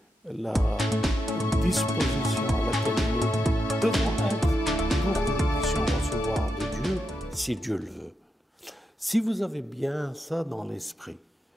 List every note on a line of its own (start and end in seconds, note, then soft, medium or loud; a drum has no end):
0.55 0.66 A1 loud
0.55 0.66 E4 medium
0.55 8.26 A4 medium
0.55 4.39 C#5 medium
0.55 4.39 E5 medium
0.55 4.39 C#6 medium
0.55 kick loud
0.55 closed hi-hat medium
0.80 0.90 A2 medium
0.80 1.13 A3 medium
0.80 0.84 C#4 loud
0.80 1.13 C#4 medium
0.80 1.13 E4 medium
0.80 1.13 A4 medium
0.80 clap medium
0.80 closed hi-hat medium
0.92 1.02 A2 medium
0.92 0.99 A3 loud
0.92 closed hi-hat medium
1.04 1.14 A1 loud
1.04 1.14 E4 medium
1.04 kick loud
1.04 snare loud
1.04 clap medium
1.04 closed hi-hat medium
1.16 1.49 A3 medium
1.16 1.49 C#4 medium
1.16 1.49 E4 medium
1.16 1.49 A4 loud
1.28 1.38 A2 medium
1.28 1.35 C#4 medium
1.28 closed hi-hat medium
1.40 1.50 A2 medium
1.40 1.44 A3 medium
1.40 closed hi-hat medium
1.52 1.73 A1 loud
1.52 1.86 A3 medium
1.52 1.86 C#4 medium
1.52 1.86 E4 medium
1.52 1.62 E4 medium
1.52 1.86 A4 loud
1.52 kick loud
1.52 closed hi-hat medium
1.76 1.87 A2 medium
1.76 1.80 C#4 loud
1.76 closed hi-hat medium
1.88 1.99 A2 loud
1.88 2.10 A3 medium
1.88 1.95 A3 loud
1.88 2.10 C#4 medium
1.88 2.10 E4 medium
1.88 2.10 A4 medium
1.88 closed hi-hat medium
2.01 2.21 A1 loud
2.01 2.11 E4 medium
2.01 kick loud
2.01 snare loud
2.01 clap medium
2.01 closed hi-hat medium
2.13 2.34 A3 medium
2.13 2.34 C#4 medium
2.13 2.34 E4 medium
2.13 2.34 F#4 loud
2.13 closed hi-hat soft
2.25 2.35 A2 medium
2.25 2.32 C#4 medium
2.25 closed hi-hat medium
2.37 2.47 A2 medium
2.37 2.70 A3 medium
2.37 2.41 A3 medium
2.37 2.70 C#4 medium
2.37 2.70 E4 medium
2.37 2.70 A4 medium
2.37 closed hi-hat medium
2.49 2.59 A1 loud
2.49 2.59 E4 medium
2.49 kick loud
2.49 closed hi-hat medium
2.73 2.83 A2 medium
2.73 3.07 A3 medium
2.73 3.07 C#4 medium
2.73 2.77 C#4 loud
2.73 3.07 E4 medium
2.73 3.07 A4 medium
2.73 clap medium
2.73 closed hi-hat medium
2.85 2.95 A2 medium
2.85 2.92 A3 loud
2.85 closed hi-hat medium
2.97 3.08 A1 loud
2.97 3.08 E4 medium
2.97 kick loud
2.97 snare loud
2.97 clap medium
2.97 closed hi-hat medium
3.09 3.43 A3 medium
3.09 3.43 C#4 medium
3.09 3.43 E4 medium
3.09 3.43 A4 loud
3.21 3.32 A2 medium
3.21 3.28 C#4 medium
3.21 closed hi-hat medium
3.33 3.44 A2 medium
3.33 3.38 A3 medium
3.33 closed hi-hat medium
3.46 3.66 A1 loud
3.46 3.79 A3 medium
3.46 3.79 C#4 medium
3.46 3.56 E4 medium
3.46 3.79 E4 medium
3.46 3.79 A4 loud
3.46 kick loud
3.46 closed hi-hat medium
3.70 3.80 A2 medium
3.70 3.74 C#4 loud
3.70 closed hi-hat medium
3.82 3.92 A2 loud
3.82 3.89 A3 loud
3.82 4.03 A3 medium
3.82 4.03 C#4 medium
3.82 4.03 E4 medium
3.82 4.03 A4 medium
3.82 closed hi-hat medium
3.94 4.15 A1 loud
3.94 4.04 E4 medium
3.94 kick loud
3.94 snare loud
3.94 clap loud
3.94 closed hi-hat medium
4.06 4.28 A3 medium
4.06 4.28 C#4 medium
4.06 4.28 E4 medium
4.06 4.28 F#4 loud
4.06 closed hi-hat soft
4.18 4.29 A2 medium
4.18 4.25 C#4 medium
4.18 closed hi-hat medium
4.30 4.41 A2 medium
4.30 4.64 A3 medium
4.30 4.35 A3 medium
4.30 4.64 D4 medium
4.30 4.64 F4 medium
4.30 4.64 A4 medium
4.30 closed hi-hat medium
4.43 4.53 D2 loud
4.43 4.93 E4 medium
4.43 4.53 F4 medium
4.43 8.26 D5 medium
4.43 8.26 A5 medium
4.43 8.26 D6 medium
4.43 kick loud
4.43 closed hi-hat medium
4.67 4.77 D1 medium
4.67 5.00 A3 medium
4.67 4.71 D4 loud
4.67 5.00 D4 medium
4.67 5.00 F4 medium
4.67 5.00 A4 medium
4.67 clap medium
4.67 closed hi-hat medium
4.79 4.89 D1 medium
4.79 4.86 A3 loud
4.79 closed hi-hat soft
4.91 5.01 D2 loud
4.91 5.01 F4 medium
4.91 5.17 F4 medium
4.91 kick loud
4.91 snare loud
4.91 clap medium
4.91 closed hi-hat medium
5.03 5.36 A3 medium
5.03 5.36 D4 medium
5.03 5.36 F4 medium
5.03 5.36 A4 medium
5.15 5.25 D1 medium
5.15 5.22 D4 medium
5.15 5.39 G#4 medium
5.15 closed hi-hat medium
5.27 5.37 D1 medium
5.27 5.31 A3 medium
5.27 closed hi-hat soft
5.39 5.60 D2 loud
5.39 5.73 A3 medium
5.39 5.73 D4 medium
5.39 5.73 F4 medium
5.39 5.50 F4 medium
5.39 5.73 A4 loud
5.39 5.84 A4 loud
5.39 kick loud
5.39 closed hi-hat medium
5.63 5.74 D1 medium
5.63 5.68 D4 loud
5.63 closed hi-hat medium
5.75 5.86 D1 loud
5.75 5.97 A3 medium
5.75 5.82 A3 loud
5.75 5.97 D4 medium
5.75 5.97 F4 medium
5.75 5.97 A4 medium
5.75 closed hi-hat soft
5.88 6.08 D2 loud
5.88 5.98 F4 medium
5.88 5.99 B4 loud
5.88 kick loud
5.88 snare loud
5.88 clap medium
5.88 closed hi-hat medium
6.00 6.21 A3 medium
6.00 6.21 D4 medium
6.00 6.21 F4 medium
6.00 6.21 A4 loud
6.00 closed hi-hat soft
6.12 6.22 D1 medium
6.12 6.19 D4 medium
6.12 6.38 A4 loud
6.12 closed hi-hat medium
6.24 6.34 D1 medium
6.24 6.57 A3 medium
6.24 6.28 A3 medium
6.24 6.57 D4 medium
6.24 6.57 F4 medium
6.24 6.57 A4 medium
6.24 closed hi-hat medium
6.36 6.46 D2 loud
6.36 6.46 F4 medium
6.36 6.86 D5 loud
6.36 kick loud
6.36 closed hi-hat medium
6.48 closed hi-hat soft
6.60 6.70 D1 medium
6.60 6.94 A3 medium
6.60 6.94 D4 medium
6.60 6.64 D4 loud
6.60 6.94 F4 medium
6.60 6.94 A4 medium
6.60 clap medium
6.60 closed hi-hat medium
6.72 6.83 D1 medium
6.72 6.79 A3 loud
6.72 closed hi-hat soft
6.84 6.95 D2 loud
6.84 6.95 F4 medium
6.84 7.10 C#5 loud
6.84 kick loud
6.84 snare loud
6.84 clap medium
6.84 closed hi-hat medium
6.97 7.30 A3 medium
6.97 7.30 D4 medium
6.97 7.30 F4 medium
6.97 7.30 A4 medium
6.97 closed hi-hat soft
7.09 7.19 D1 medium
7.09 7.15 D4 medium
7.09 7.34 B4 loud
7.09 closed hi-hat medium
7.21 7.31 D1 medium
7.21 7.25 A3 medium
7.21 closed hi-hat medium
7.33 7.53 D2 loud
7.33 7.66 A3 medium
7.33 7.66 D4 medium
7.33 7.66 F4 medium
7.33 7.43 F4 medium
7.33 8.05 A4 loud
7.33 7.66 A4 loud
7.33 kick loud
7.33 closed hi-hat medium
7.57 7.67 D1 loud
7.57 7.64 A5 loud
7.57 closed hi-hat medium
7.69 7.79 D1 loud
7.69 7.76 A4 medium
7.69 closed hi-hat soft
7.81 7.91 D2 medium
7.81 7.90 A3 medium
7.81 7.90 D4 medium
7.81 7.90 F4 medium
7.81 7.88 F4 medium
7.81 7.90 A4 loud
7.81 kick loud
7.81 snare loud
7.81 clap medium
7.81 closed hi-hat medium
7.93 8.15 A3 medium
7.93 8.15 D4 medium
7.93 8.15 F4 medium
7.93 8.15 D5 loud
7.93 snare soft
7.93 closed hi-hat soft
8.05 8.16 D1 loud
8.05 8.09 A4 loud
8.05 closed hi-hat medium
8.17 8.28 D1 medium
8.17 8.28 A3 loud
8.17 8.28 D4 medium
8.17 8.28 F4 medium
8.17 8.24 A4 medium
8.17 8.28 A4 loud
8.17 closed hi-hat soft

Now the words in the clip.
la disposition à laquelle nous devons être pour que nous puissions recevoir de Dieu si Dieu le veut. Si vous avez bien ça dans l'esprit,